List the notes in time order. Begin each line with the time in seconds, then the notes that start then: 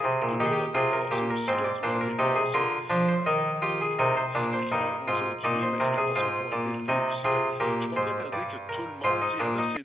Already playing: C4 G#4
0.04 C3
0.22 A#2
0.40 D#3 D#4 G4
0.46 G#4
0.53 G4
0.74 C3 F4 G#4
0.93 A#4
1.11 A#2 G4
1.30 A#4
1.48 G#2 C4 C5
1.64 D5
1.83 A#2 D4 C5
2.01 A#4
2.18 C3 D#4 G4
2.36 G#4
2.54 D3 F4 A#4
2.90 F3 D4 D5
3.08 C5
3.26 D#3 D#4 A#4
3.62 F4 G4
3.81 G#4
3.99 C3 D#4 A#4
4.17 C5
4.35 A#2 D4 D5
4.53 C5
4.72 G2 D#4 A#4
5.08 G#2 F4
5.44 A#2 D#4 D5
5.62 C5
5.80 C3 A#4
5.98 G#4
6.15 G#2 F4 C5
6.52 A#2 D5
6.88 C3 D#4 D#5
7.24 C3 F4 G#4
7.60 A#2 G4 A#4
7.96 G#2 C5
8.33 G2 D5
8.69 A#4
9.04 G#2 F4 C5
9.22 D#4
9.40 A#2 D4
9.59 D#4